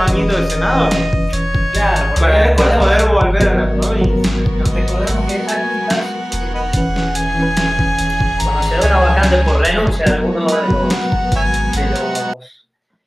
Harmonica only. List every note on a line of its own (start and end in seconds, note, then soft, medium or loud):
0.09 1.36 D#5 loud
1.34 2.58 C#5 medium
4.67 5.11 D#5 medium
5.09 5.52 F#5 loud
5.50 5.94 G#5 loud
5.93 6.54 F#5 medium
6.54 6.61 B4 medium
6.54 6.63 D#5 medium
6.54 7.18 F#5 loud
7.16 8.42 G#5 loud
8.41 8.82 A#5 loud
8.83 8.90 C#5 medium
8.83 8.89 E5 medium
8.83 9.62 G#5 loud
10.52 10.59 E4 medium
10.52 10.59 G#4 medium
10.52 10.95 B4 loud
10.93 11.34 F#5 loud
11.35 11.42 C#5 medium
11.35 11.42 E5 medium
11.35 11.73 G#5 loud
11.77 12.34 F#5 loud